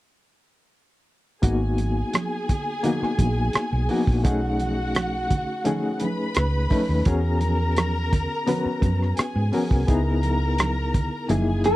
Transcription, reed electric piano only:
1.42 A#3 B3 D#4 F#4
2.83 A#3 B3 D#4 F#4
3.89 A#3 B3 D#4 F#4
4.24 A3 C#4 D#4 G#4
5.65 A3 C#4 D#4 G#4
6.70 A3 C#4 D#4 B4
7.06 B3 C#4 F#4 G#4
8.47 B3 C#4 F#4 B4
9.52 B3 C#4 F#4 A#4
9.87 B3 D#4 E4 G#4
11.29 A#3 D#4 E4 G#4

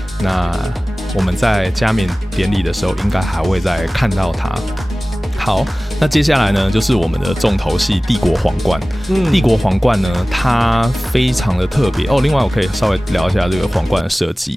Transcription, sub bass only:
0.08 G#1
0.20 G#1
0.42 G#1
0.53 G#1
0.64 G#1
0.87 G#1
0.98 G#1
1.09 G#1
1.32 G#1
1.43 G#1
1.54 G#1
1.77 G#1
1.88 G#1
1.99 G#1
2.21 G#1
2.32 G#1
2.44 G#1
2.66 G#1
2.77 G#1
2.88 G#1
3.11 G#1
3.22 G#1
3.33 G#1
3.56 G#1
3.67 G#1
3.78 G#1
4.00 G#1
4.12 G#1
4.23 G#1
4.45 G#1
4.56 G#1
4.67 G#1
4.90 G#1
5.01 G#1
5.12 G#1
5.35 G#1
5.46 G#1
5.57 G#1
5.79 G#1
5.91 G#1
6.02 G#1
6.24 G#1
6.35 G#1
6.47 G#1
6.69 G#1
6.80 G#1
6.91 G#1
7.14 G#1
7.25 G#1
7.36 G#1
7.59 G#1
7.70 G#1
7.81 G#1
8.03 G#1
8.14 G#1
8.26 G#1
8.48 G#1
8.59 G#1
8.71 G#1
8.93 G#1
9.04 G#1
9.15 G#1
9.38 G#1
9.49 G#1
9.60 G#1
9.83 G#1
9.94 G#1
10.05 G#1
10.27 G#1
10.38 G#1
10.50 G#1
10.72 G#1
10.83 G#1
10.94 G#1
11.17 G#1
11.28 G#1
11.39 G#1
11.62 G#1
11.73 G#1
11.84 G#1
12.06 G#1
12.18 G#1
12.29 G#1
12.51 G#1
12.62 G#1
12.73 G#1
12.96 G#1
13.07 G#1
13.18 G#1
13.41 G#1
13.52 G#1
13.63 G#1
13.85 G#1
13.97 G#1

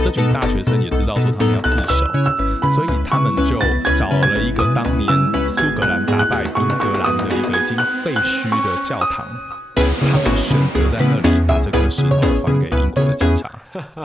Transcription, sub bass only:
0.18 B2
0.42 F#1
0.67 B2
0.92 B1
1.16 B2
1.40 A2
1.65 C2
1.90 C#2
2.14 C#3
2.39 G#1
2.63 C#3
2.88 C#2
3.13 C#3
3.37 C#2
3.62 C2
3.86 C#2
4.11 C#3
4.36 G#1
4.60 C#3
4.85 C#2
5.09 C#3
5.34 C#2
5.59 G#1
6.08 G#2
6.32 D#2
6.57 G#2
6.82 G#1
7.06 G#2
7.31 G#1
7.55 G1
9.77 C#2
10.01 C#3
10.26 G#1
10.50 C#3
10.75 C#2
10.99 C#3
11.24 E2
11.49 C2
11.74 C#2
11.98 C#3
12.23 G#1
12.47 C#3
12.72 C#2
12.96 C#3
13.21 E2

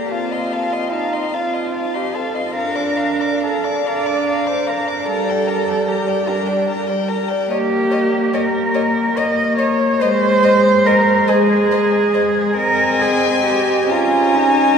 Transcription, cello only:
Already playing: G4
0.12 F4
0.93 D#4
1.33 F4
1.95 G4
2.15 A4
2.56 A#4
3.43 A4
3.87 D5
4.49 C5
4.69 A#4
5.08 A4
5.88 G4
6.29 D4
7.51 G4
8.34 A#4
9.17 D#5
9.59 C#5
10.00 C5
10.86 A#4
11.29 G#4
12.57 A#4
13.00 G#4
13.44 G4
13.90 F4
14.37 D#4

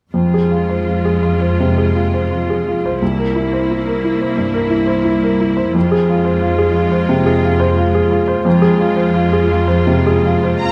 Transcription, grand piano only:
0.14 F2
0.34 G#4
0.51 F4
0.69 C5
0.87 F4
1.05 G#4
1.23 F4
1.41 C5
1.60 C3
1.78 G#4
1.95 F4
2.14 C5
2.31 F4
2.50 G#4
2.68 F4
2.86 C5
3.02 C2
3.18 A#4
3.36 E4
3.53 C5
3.71 E4
3.87 A#4
4.04 E4
4.21 C5
4.38 G2
4.54 A#4
4.70 E4
4.87 C5
5.05 E4
5.23 A#4
5.40 E4
5.57 C5
5.75 F2
5.92 G#4
6.09 F4
6.25 C5
6.41 F4
6.58 G#4
6.74 F4
6.92 C5
7.09 C3
7.26 G#4
7.44 F4
7.60 C5
7.78 F4
7.95 G#4
8.11 F4
8.28 C5
8.45 F2
8.62 G#4
8.80 F4
8.97 C5
9.14 F4
9.33 G#4
9.51 F4
9.68 C5
9.87 C3
10.06 G#4
10.25 F4
10.43 C5
10.63 F4

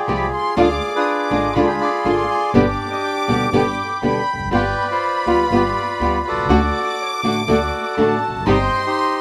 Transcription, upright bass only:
0.08 C2
0.57 D2
1.31 G#1
1.56 D2
2.05 G#1
2.54 G1
3.28 D2
3.53 G1
4.02 D2
4.33 E1
4.39 F1
4.45 F#1
4.52 G1
5.26 D2
5.51 G1
6.00 D2
6.31 B1
6.37 C2
6.43 C#2
6.49 D2
7.23 A1
7.48 D2
7.98 A1
8.28 E1
8.35 F1
8.41 F#1
8.47 G1

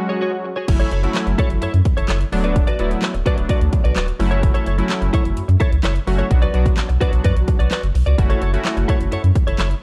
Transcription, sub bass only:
0.68 F#1
0.92 F#1
1.27 F#1
1.50 F#1
1.62 F#2
1.74 F#2
1.97 F#1
2.09 F#1
2.32 D1
2.79 D1
3.14 D1
3.38 D1
3.49 D2
3.61 D2
3.84 B1
3.96 D1
4.20 F#1
4.67 F#1
5.02 F#1
5.25 F#1
5.37 F#2
5.49 F#2
5.72 C#2
5.84 F#1
6.07 F#1
6.31 B1
6.54 B1
6.89 B1
7.13 B1
7.24 F#2
7.36 B1
7.60 B1
7.83 F#1
7.95 B1
8.07 C#2
8.18 F#1
8.42 F#1
8.77 F#1
9.00 F#1
9.12 F#2
9.24 F#2
9.47 F#1
9.59 F#1

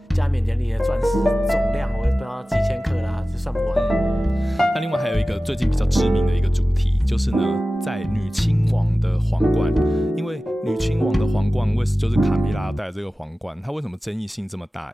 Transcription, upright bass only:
0.10 F1
2.04 C2
2.51 G1
2.86 F1
4.24 C2
5.14 G1
5.28 E1
5.62 F1
7.00 C2
8.04 G1
8.38 A1
9.76 D2
10.80 A1
11.14 G1
12.52 D2

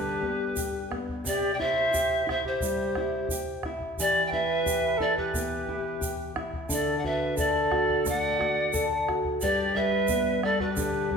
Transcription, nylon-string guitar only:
Already playing: G2 D3
0.22 B3
0.56 G4
0.91 B3
1.24 C3
1.59 E4
1.94 G4
2.27 E4
2.62 G3
2.97 E4
3.31 G4
3.65 E4
4.00 E3
4.33 E4
4.66 G4
5.00 E4
5.34 B3
5.68 E4
6.01 G4
6.36 E4
6.69 D3
7.04 F#4
7.37 A4
7.71 F#4
8.05 A3
8.39 F#4
8.73 A4
9.08 F#4
9.42 G2
9.75 G3
10.09 B3
10.44 G3
10.76 D3
11.11 G3

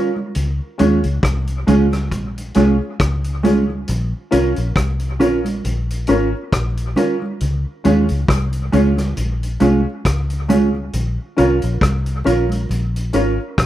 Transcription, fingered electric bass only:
0.36 C#2
0.80 D#2
1.05 C#2
1.23 C2
1.68 C#2
2.12 A#1
2.56 C2
3.00 C#2
3.89 A#1
4.33 C2
4.58 A#1
4.76 C2
5.21 A#1
5.65 A#1
6.09 G#1
6.53 A#1
7.41 C#2
7.85 D#2
8.11 C#2
8.29 C2
8.74 C#2
9.18 A#1
9.62 C2
10.06 C#2
10.94 A#1
11.39 C2
11.64 A#1
11.82 C2
12.27 A#1
12.70 A#1
13.15 G#1
13.59 A#1

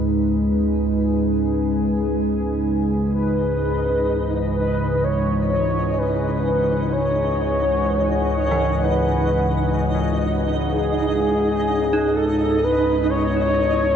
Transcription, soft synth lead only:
3.11 B4
4.54 B4
5.04 C#5
5.50 C#5
5.98 B4
6.92 C#5
8.34 C#5
8.83 B4
10.72 G#4
12.16 A4
12.64 B4
13.10 C#5

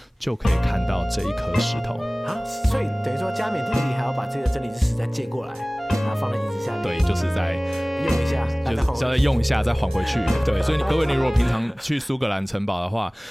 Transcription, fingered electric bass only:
0.47 A#1
1.56 A#2
2.65 G#2
3.73 C3
4.82 A#2
5.91 G#2
6.99 F2
8.09 D#2
9.18 C#2
10.27 C2
11.36 A#1

